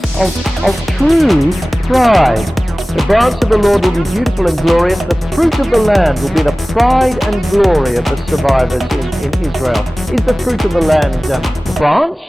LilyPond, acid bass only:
\new Staff \with { instrumentName = "Acid bass" } { \clef bass \time 4/4 \key c \lydian \tempo 4 = 142 e16 e16 fis'16 b16 b16 fis'16 fis16 e16 fis16 e16 fis'16 e16 b16 e16 fis16 e16 | e16 e16 fis'16 b16 b16 fis'16 fis16 e16 fis16 e16 fis'16 e16 b16 e16 fis16 e16 | e16 e16 fis'16 b16 b16 fis'16 fis16 e16 fis16 e16 fis'16 e16 b16 e16 fis16 e16 | e16 e16 fis'16 b16 b16 fis'16 fis16 e16 fis16 e16 e16 g16 e16 e16 e16 e16 |
e16 e16 fis'16 b16 e'16 fis'16 fis16 e16 fis16 e16 fis'16 e16 b16 e16 fis16 e16 | e16 e16 fis'16 b16 e'16 fis'16 fis16 e16 fis16 e16 fis'16 e16 b16 e16 fis16 e16 | e16 e16 fis'16 b16 e'16 fis'16 fis16 e16 fis16 e16 fis'16 e16 b16 e16 fis16 e16 | }